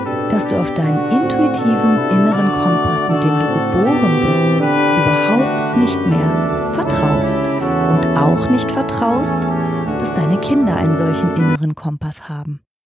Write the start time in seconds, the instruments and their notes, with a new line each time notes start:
0.06 bass trombone B2, euphonium D4, flugelhorn G4, trumpet A4
0.44 bass trombone B2, trumpet G4
0.82 bass trombone D3, euphonium D4, flugelhorn F#4, trumpet F#4
1.20 bass trombone A2, euphonium C4
1.57 bass trombone B2, euphonium D4, flugelhorn F#4, trumpet A4
1.95 bass trombone C3, flugelhorn E4
2.33 bass trombone D3, euphonium D4, flugelhorn F#4, trumpet D5
2.71 euphonium A3
3.09 bass trombone D3, euphonium D4, flugelhorn F#4, trumpet A4
3.47 bass trombone A2, euphonium C4
3.85 bass trombone B2, euphonium B3, flugelhorn G4, trumpet G4
4.23 bass trombone E3, euphonium C4
4.60 bass trombone D3, euphonium D4, flugelhorn G4, trumpet B4
4.98 bass trombone D3
5.35 bass trombone D3, euphonium A3, flugelhorn D4, trumpet F#4
5.73 bass trombone F#2, trumpet G4
6.10 bass trombone E2, euphonium A3, flugelhorn D4, trumpet A4
6.48 bass trombone D2
6.85 bass trombone C#2, euphonium C#4, flugelhorn E4, trumpet A4
7.23 trumpet G4
7.60 bass trombone E2, euphonium C#4, flugelhorn F#4, trumpet A4
7.97 flugelhorn E4
8.35 bass trombone A2, euphonium A3, flugelhorn C#4, trumpet A4
8.73 trumpet E4
9.11 bass trombone E2, trumpet A4
9.49 trumpet G4
9.86 bass trombone D2, euphonium A3, flugelhorn D4, trumpet F#4
10.24 trumpet G4
10.62 bass trombone F#2, flugelhorn D4, trumpet A4
11.38 bass trombone G2, euphonium B3, flugelhorn D4, trumpet B4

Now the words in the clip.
dass du auf deinen intuitiven inneren Kompass, mit dem du geboren bist, überhaupt nicht mehr vertraust und auch nicht vertraust, dass deine Kinder einen solchen inneren Kompass haben.